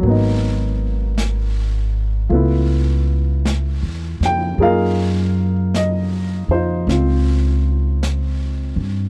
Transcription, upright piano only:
0, 0, Header, 1, 2, 480
1, 0, Start_track
1, 0, Tempo, 1138520
1, 15, Time_signature, 4, 2, 24, 8
1, 3833, End_track
2, 0, Start_track
2, 0, Title_t, "Upright piano"
2, 0, Program_c, 0, 0
2, 0, Control_c, 0, 64, 127
2, 0, Note_on_c, 0, 54, 40
2, 12, Note_on_c, 0, 58, 38
2, 21, Control_c, 0, 64, 0
2, 27, Note_on_c, 0, 59, 37
2, 42, Note_on_c, 0, 63, 44
2, 104, Control_c, 0, 64, 127
2, 963, Note_off_c, 0, 54, 0
2, 967, Note_on_c, 0, 65, 45
2, 971, Note_off_c, 0, 58, 0
2, 972, Note_on_c, 0, 57, 39
2, 974, Note_off_c, 0, 59, 0
2, 977, Control_c, 0, 64, 0
2, 980, Note_on_c, 0, 59, 42
2, 986, Note_off_c, 0, 63, 0
2, 988, Note_on_c, 0, 64, 46
2, 1042, Control_c, 0, 64, 127
2, 1793, Note_on_c, 0, 79, 77
2, 1933, Note_off_c, 0, 65, 0
2, 1936, Note_off_c, 0, 57, 0
2, 1939, Note_on_c, 0, 68, 43
2, 1940, Note_off_c, 0, 59, 0
2, 1940, Note_on_c, 0, 58, 44
2, 1941, Control_c, 0, 64, 0
2, 1943, Note_off_c, 0, 64, 0
2, 1944, Note_on_c, 0, 63, 43
2, 1945, Note_on_c, 0, 65, 51
2, 1948, Note_off_c, 0, 68, 0
2, 1950, Note_on_c, 0, 70, 54
2, 1950, Note_on_c, 0, 77, 80
2, 1951, Note_off_c, 0, 79, 0
2, 1954, Note_on_c, 0, 68, 53
2, 2017, Control_c, 0, 64, 127
2, 2428, Note_on_c, 0, 75, 64
2, 2439, Note_off_c, 0, 77, 0
2, 2725, Note_off_c, 0, 75, 0
2, 2744, Note_off_c, 0, 63, 0
2, 2745, Note_on_c, 0, 72, 55
2, 2747, Note_off_c, 0, 65, 0
2, 2750, Note_on_c, 0, 63, 44
2, 2753, Note_on_c, 0, 65, 39
2, 2890, Note_off_c, 0, 70, 0
2, 2892, Note_off_c, 0, 68, 0
2, 2901, Note_on_c, 0, 60, 36
2, 2909, Note_off_c, 0, 65, 0
2, 2915, Note_on_c, 0, 65, 38
2, 3683, Note_off_c, 0, 72, 0
2, 3686, Note_off_c, 0, 63, 0
2, 3833, Note_off_c, 0, 58, 0
2, 3833, Note_off_c, 0, 60, 0
2, 3833, Note_off_c, 0, 65, 0
2, 3833, End_track
0, 0, End_of_file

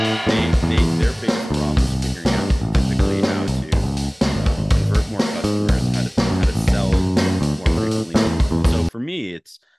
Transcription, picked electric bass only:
0, 0, Header, 1, 2, 480
1, 0, Start_track
1, 0, Tempo, 491803
1, 1716, Time_signature, 4, 2, 24, 8
1, 8674, End_track
2, 0, Start_track
2, 0, Title_t, "Picked electric bass"
2, 0, Program_c, 0, 34
2, 0, Note_on_c, 0, 45, 74
2, 132, Note_off_c, 0, 45, 0
2, 259, Note_on_c, 0, 45, 78
2, 368, Note_off_c, 0, 45, 0
2, 374, Note_on_c, 0, 40, 86
2, 496, Note_off_c, 0, 40, 0
2, 611, Note_on_c, 0, 40, 88
2, 735, Note_off_c, 0, 40, 0
2, 759, Note_on_c, 0, 40, 87
2, 983, Note_off_c, 0, 40, 0
2, 1469, Note_on_c, 0, 38, 80
2, 1698, Note_off_c, 0, 38, 0
2, 1725, Note_on_c, 0, 36, 89
2, 1825, Note_off_c, 0, 36, 0
2, 1831, Note_on_c, 0, 36, 66
2, 2060, Note_off_c, 0, 36, 0
2, 2197, Note_on_c, 0, 36, 93
2, 2310, Note_off_c, 0, 36, 0
2, 2317, Note_on_c, 0, 43, 74
2, 2430, Note_off_c, 0, 43, 0
2, 2552, Note_on_c, 0, 33, 73
2, 2668, Note_off_c, 0, 33, 0
2, 2678, Note_on_c, 0, 36, 92
2, 2904, Note_off_c, 0, 36, 0
2, 2920, Note_on_c, 0, 43, 84
2, 3370, Note_off_c, 0, 43, 0
2, 3396, Note_on_c, 0, 36, 81
2, 3510, Note_off_c, 0, 36, 0
2, 3635, Note_on_c, 0, 32, 88
2, 3742, Note_off_c, 0, 32, 0
2, 3748, Note_on_c, 0, 37, 84
2, 3978, Note_off_c, 0, 37, 0
2, 4115, Note_on_c, 0, 37, 82
2, 4229, Note_off_c, 0, 37, 0
2, 4239, Note_on_c, 0, 32, 83
2, 4351, Note_off_c, 0, 32, 0
2, 4472, Note_on_c, 0, 32, 83
2, 4587, Note_off_c, 0, 32, 0
2, 4592, Note_on_c, 0, 32, 87
2, 4820, Note_off_c, 0, 32, 0
2, 5308, Note_on_c, 0, 44, 78
2, 5537, Note_off_c, 0, 44, 0
2, 5550, Note_on_c, 0, 35, 85
2, 5663, Note_off_c, 0, 35, 0
2, 5668, Note_on_c, 0, 35, 71
2, 5897, Note_off_c, 0, 35, 0
2, 6027, Note_on_c, 0, 35, 89
2, 6144, Note_off_c, 0, 35, 0
2, 6151, Note_on_c, 0, 42, 80
2, 6266, Note_off_c, 0, 42, 0
2, 6395, Note_on_c, 0, 33, 76
2, 6508, Note_off_c, 0, 33, 0
2, 6514, Note_on_c, 0, 35, 80
2, 6739, Note_off_c, 0, 35, 0
2, 6759, Note_on_c, 0, 42, 82
2, 7207, Note_off_c, 0, 42, 0
2, 7229, Note_on_c, 0, 38, 85
2, 7344, Note_off_c, 0, 38, 0
2, 7474, Note_on_c, 0, 40, 85
2, 7580, Note_off_c, 0, 40, 0
2, 7586, Note_on_c, 0, 45, 82
2, 7814, Note_off_c, 0, 45, 0
2, 7950, Note_on_c, 0, 45, 85
2, 8057, Note_off_c, 0, 45, 0
2, 8062, Note_on_c, 0, 40, 84
2, 8180, Note_off_c, 0, 40, 0
2, 8306, Note_on_c, 0, 40, 80
2, 8422, Note_off_c, 0, 40, 0
2, 8435, Note_on_c, 0, 40, 85
2, 8659, Note_off_c, 0, 40, 0
2, 8674, End_track
0, 0, End_of_file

